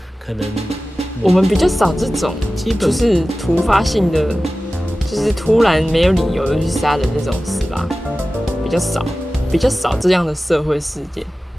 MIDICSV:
0, 0, Header, 1, 4, 480
1, 0, Start_track
1, 0, Tempo, 576923
1, 1292, Time_signature, 4, 2, 24, 8
1, 8336, End_track
2, 0, Start_track
2, 0, Title_t, "FM electric piano"
2, 0, Program_c, 0, 5
2, 1286, Note_on_c, 0, 55, 67
2, 1290, Note_on_c, 0, 62, 69
2, 1294, Note_on_c, 0, 66, 64
2, 1298, Note_on_c, 0, 69, 75
2, 2936, Note_off_c, 0, 55, 0
2, 2938, Note_off_c, 0, 62, 0
2, 2940, Note_off_c, 0, 66, 0
2, 2942, Note_off_c, 0, 69, 0
2, 2966, Note_on_c, 0, 55, 74
2, 2969, Note_on_c, 0, 64, 69
2, 2973, Note_on_c, 0, 65, 68
2, 2978, Note_on_c, 0, 72, 77
2, 4856, Note_off_c, 0, 55, 0
2, 4857, Note_off_c, 0, 64, 0
2, 4859, Note_off_c, 0, 65, 0
2, 4862, Note_off_c, 0, 72, 0
2, 5127, Note_on_c, 0, 58, 79
2, 5131, Note_on_c, 0, 65, 70
2, 5136, Note_on_c, 0, 69, 67
2, 5141, Note_on_c, 0, 72, 84
2, 6545, Note_off_c, 0, 69, 0
2, 6548, Note_off_c, 0, 72, 0
2, 6573, Note_on_c, 0, 81, 58
2, 6578, Note_on_c, 0, 77, 55
2, 6688, Note_off_c, 0, 77, 0
2, 6694, Note_off_c, 0, 81, 0
2, 6698, Note_on_c, 0, 77, 69
2, 6705, Note_on_c, 0, 74, 56
2, 6806, Note_off_c, 0, 77, 0
2, 6809, Note_off_c, 0, 74, 0
2, 6813, Note_on_c, 0, 76, 69
2, 6818, Note_on_c, 0, 72, 58
2, 6933, Note_off_c, 0, 76, 0
2, 6936, Note_off_c, 0, 72, 0
2, 6941, Note_on_c, 0, 74, 58
2, 6946, Note_on_c, 0, 70, 51
2, 7016, Note_off_c, 0, 58, 0
2, 7018, Note_off_c, 0, 65, 0
2, 7047, Note_on_c, 0, 60, 75
2, 7049, Note_off_c, 0, 74, 0
2, 7051, Note_on_c, 0, 67, 68
2, 7055, Note_on_c, 0, 71, 65
2, 7059, Note_on_c, 0, 74, 74
2, 7171, Note_off_c, 0, 70, 0
2, 8336, Note_off_c, 0, 60, 0
2, 8336, Note_off_c, 0, 67, 0
2, 8336, Note_off_c, 0, 71, 0
2, 8336, Note_off_c, 0, 74, 0
2, 8336, End_track
3, 0, Start_track
3, 0, Title_t, "Analog synth bass"
3, 0, Program_c, 1, 38
3, 1293, Note_on_c, 1, 28, 112
3, 1481, Note_off_c, 1, 28, 0
3, 1531, Note_on_c, 1, 28, 97
3, 1819, Note_off_c, 1, 28, 0
3, 2015, Note_on_c, 1, 33, 102
3, 2202, Note_off_c, 1, 33, 0
3, 2251, Note_on_c, 1, 40, 47
3, 2302, Note_off_c, 1, 40, 0
3, 2378, Note_on_c, 1, 40, 92
3, 2467, Note_off_c, 1, 40, 0
3, 2617, Note_on_c, 1, 38, 76
3, 2706, Note_off_c, 1, 38, 0
3, 2858, Note_on_c, 1, 35, 92
3, 2947, Note_off_c, 1, 35, 0
3, 2973, Note_on_c, 1, 38, 99
3, 3072, Note_off_c, 1, 38, 0
3, 3100, Note_on_c, 1, 37, 77
3, 3188, Note_off_c, 1, 37, 0
3, 3212, Note_on_c, 1, 38, 101
3, 3400, Note_off_c, 1, 38, 0
3, 3452, Note_on_c, 1, 38, 101
3, 3740, Note_off_c, 1, 38, 0
3, 3933, Note_on_c, 1, 41, 104
3, 4121, Note_off_c, 1, 41, 0
3, 4171, Note_on_c, 1, 50, 46
3, 4222, Note_off_c, 1, 50, 0
3, 4300, Note_on_c, 1, 50, 85
3, 4388, Note_off_c, 1, 50, 0
3, 4539, Note_on_c, 1, 40, 74
3, 4628, Note_off_c, 1, 40, 0
3, 4779, Note_on_c, 1, 38, 83
3, 4867, Note_off_c, 1, 38, 0
3, 4891, Note_on_c, 1, 29, 83
3, 4991, Note_off_c, 1, 29, 0
3, 5019, Note_on_c, 1, 30, 91
3, 5107, Note_off_c, 1, 30, 0
3, 5131, Note_on_c, 1, 31, 107
3, 5320, Note_off_c, 1, 31, 0
3, 5372, Note_on_c, 1, 31, 94
3, 5660, Note_off_c, 1, 31, 0
3, 5855, Note_on_c, 1, 34, 97
3, 6042, Note_off_c, 1, 34, 0
3, 6090, Note_on_c, 1, 43, 50
3, 6141, Note_off_c, 1, 43, 0
3, 6218, Note_on_c, 1, 43, 97
3, 6307, Note_off_c, 1, 43, 0
3, 6460, Note_on_c, 1, 41, 90
3, 6548, Note_off_c, 1, 41, 0
3, 6699, Note_on_c, 1, 38, 89
3, 6788, Note_off_c, 1, 38, 0
3, 6813, Note_on_c, 1, 31, 88
3, 6913, Note_off_c, 1, 31, 0
3, 6940, Note_on_c, 1, 32, 85
3, 7028, Note_off_c, 1, 32, 0
3, 7052, Note_on_c, 1, 33, 86
3, 7240, Note_off_c, 1, 33, 0
3, 7293, Note_on_c, 1, 33, 97
3, 7580, Note_off_c, 1, 33, 0
3, 7776, Note_on_c, 1, 36, 90
3, 7962, Note_off_c, 1, 36, 0
3, 8011, Note_on_c, 1, 45, 94
3, 8111, Note_off_c, 1, 45, 0
3, 8253, Note_on_c, 1, 45, 105
3, 8336, Note_off_c, 1, 45, 0
3, 8336, End_track
4, 0, Start_track
4, 0, Title_t, "Drums"
4, 341, Note_on_c, 9, 38, 68
4, 424, Note_off_c, 9, 38, 0
4, 467, Note_on_c, 9, 38, 77
4, 551, Note_off_c, 9, 38, 0
4, 581, Note_on_c, 9, 38, 80
4, 664, Note_off_c, 9, 38, 0
4, 821, Note_on_c, 9, 38, 83
4, 904, Note_off_c, 9, 38, 0
4, 1060, Note_on_c, 9, 38, 84
4, 1143, Note_off_c, 9, 38, 0
4, 1187, Note_on_c, 9, 38, 93
4, 1270, Note_off_c, 9, 38, 0
4, 1293, Note_on_c, 9, 36, 98
4, 1293, Note_on_c, 9, 42, 97
4, 1376, Note_off_c, 9, 36, 0
4, 1376, Note_off_c, 9, 42, 0
4, 1537, Note_on_c, 9, 42, 64
4, 1620, Note_off_c, 9, 42, 0
4, 1662, Note_on_c, 9, 42, 51
4, 1745, Note_off_c, 9, 42, 0
4, 1782, Note_on_c, 9, 38, 104
4, 1865, Note_off_c, 9, 38, 0
4, 1901, Note_on_c, 9, 42, 36
4, 1985, Note_off_c, 9, 42, 0
4, 2013, Note_on_c, 9, 42, 80
4, 2015, Note_on_c, 9, 36, 92
4, 2096, Note_off_c, 9, 42, 0
4, 2098, Note_off_c, 9, 36, 0
4, 2141, Note_on_c, 9, 42, 53
4, 2224, Note_off_c, 9, 42, 0
4, 2251, Note_on_c, 9, 36, 104
4, 2251, Note_on_c, 9, 42, 86
4, 2334, Note_off_c, 9, 36, 0
4, 2335, Note_off_c, 9, 42, 0
4, 2492, Note_on_c, 9, 36, 88
4, 2492, Note_on_c, 9, 42, 78
4, 2575, Note_off_c, 9, 36, 0
4, 2575, Note_off_c, 9, 42, 0
4, 2621, Note_on_c, 9, 42, 55
4, 2704, Note_off_c, 9, 42, 0
4, 2739, Note_on_c, 9, 38, 105
4, 2822, Note_off_c, 9, 38, 0
4, 2971, Note_on_c, 9, 42, 72
4, 3054, Note_off_c, 9, 42, 0
4, 3099, Note_on_c, 9, 42, 56
4, 3182, Note_off_c, 9, 42, 0
4, 3212, Note_on_c, 9, 36, 104
4, 3212, Note_on_c, 9, 42, 101
4, 3295, Note_off_c, 9, 36, 0
4, 3295, Note_off_c, 9, 42, 0
4, 3454, Note_on_c, 9, 42, 62
4, 3537, Note_off_c, 9, 42, 0
4, 3581, Note_on_c, 9, 42, 56
4, 3664, Note_off_c, 9, 42, 0
4, 3700, Note_on_c, 9, 38, 114
4, 3783, Note_off_c, 9, 38, 0
4, 3932, Note_on_c, 9, 42, 79
4, 4016, Note_off_c, 9, 42, 0
4, 4059, Note_on_c, 9, 42, 54
4, 4142, Note_off_c, 9, 42, 0
4, 4170, Note_on_c, 9, 36, 108
4, 4171, Note_on_c, 9, 42, 84
4, 4254, Note_off_c, 9, 36, 0
4, 4254, Note_off_c, 9, 42, 0
4, 4409, Note_on_c, 9, 42, 71
4, 4411, Note_on_c, 9, 36, 87
4, 4492, Note_off_c, 9, 42, 0
4, 4495, Note_off_c, 9, 36, 0
4, 4540, Note_on_c, 9, 42, 53
4, 4623, Note_off_c, 9, 42, 0
4, 4659, Note_on_c, 9, 38, 113
4, 4742, Note_off_c, 9, 38, 0
4, 4778, Note_on_c, 9, 42, 35
4, 4861, Note_off_c, 9, 42, 0
4, 4892, Note_on_c, 9, 42, 72
4, 4975, Note_off_c, 9, 42, 0
4, 5018, Note_on_c, 9, 42, 53
4, 5020, Note_on_c, 9, 36, 93
4, 5101, Note_off_c, 9, 42, 0
4, 5103, Note_off_c, 9, 36, 0
4, 5131, Note_on_c, 9, 36, 97
4, 5131, Note_on_c, 9, 42, 98
4, 5214, Note_off_c, 9, 42, 0
4, 5215, Note_off_c, 9, 36, 0
4, 5374, Note_on_c, 9, 42, 66
4, 5458, Note_off_c, 9, 42, 0
4, 5501, Note_on_c, 9, 42, 52
4, 5584, Note_off_c, 9, 42, 0
4, 5622, Note_on_c, 9, 38, 109
4, 5705, Note_off_c, 9, 38, 0
4, 5741, Note_on_c, 9, 42, 34
4, 5824, Note_off_c, 9, 42, 0
4, 5853, Note_on_c, 9, 42, 73
4, 5854, Note_on_c, 9, 36, 101
4, 5936, Note_off_c, 9, 42, 0
4, 5937, Note_off_c, 9, 36, 0
4, 5980, Note_on_c, 9, 42, 50
4, 6063, Note_off_c, 9, 42, 0
4, 6090, Note_on_c, 9, 36, 100
4, 6092, Note_on_c, 9, 42, 90
4, 6174, Note_off_c, 9, 36, 0
4, 6175, Note_off_c, 9, 42, 0
4, 6330, Note_on_c, 9, 42, 72
4, 6331, Note_on_c, 9, 36, 92
4, 6414, Note_off_c, 9, 42, 0
4, 6415, Note_off_c, 9, 36, 0
4, 6460, Note_on_c, 9, 42, 54
4, 6543, Note_off_c, 9, 42, 0
4, 6578, Note_on_c, 9, 38, 115
4, 6662, Note_off_c, 9, 38, 0
4, 6697, Note_on_c, 9, 42, 30
4, 6780, Note_off_c, 9, 42, 0
4, 6812, Note_on_c, 9, 42, 68
4, 6895, Note_off_c, 9, 42, 0
4, 6938, Note_on_c, 9, 42, 52
4, 7021, Note_off_c, 9, 42, 0
4, 7051, Note_on_c, 9, 42, 96
4, 7052, Note_on_c, 9, 36, 104
4, 7134, Note_off_c, 9, 42, 0
4, 7135, Note_off_c, 9, 36, 0
4, 7294, Note_on_c, 9, 42, 62
4, 7377, Note_off_c, 9, 42, 0
4, 7420, Note_on_c, 9, 42, 52
4, 7504, Note_off_c, 9, 42, 0
4, 7541, Note_on_c, 9, 38, 116
4, 7624, Note_off_c, 9, 38, 0
4, 7661, Note_on_c, 9, 42, 35
4, 7744, Note_off_c, 9, 42, 0
4, 7774, Note_on_c, 9, 42, 73
4, 7775, Note_on_c, 9, 36, 98
4, 7857, Note_off_c, 9, 42, 0
4, 7858, Note_off_c, 9, 36, 0
4, 7902, Note_on_c, 9, 42, 46
4, 7985, Note_off_c, 9, 42, 0
4, 8011, Note_on_c, 9, 36, 107
4, 8013, Note_on_c, 9, 42, 81
4, 8095, Note_off_c, 9, 36, 0
4, 8096, Note_off_c, 9, 42, 0
4, 8146, Note_on_c, 9, 42, 38
4, 8229, Note_off_c, 9, 42, 0
4, 8251, Note_on_c, 9, 42, 72
4, 8253, Note_on_c, 9, 36, 95
4, 8335, Note_off_c, 9, 42, 0
4, 8336, Note_off_c, 9, 36, 0
4, 8336, End_track
0, 0, End_of_file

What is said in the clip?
可能、嗯我们比较少这种，基本就是突发性的，就是突然没有理由就去杀人这种事吧，比较少，比较少这样的社会事件。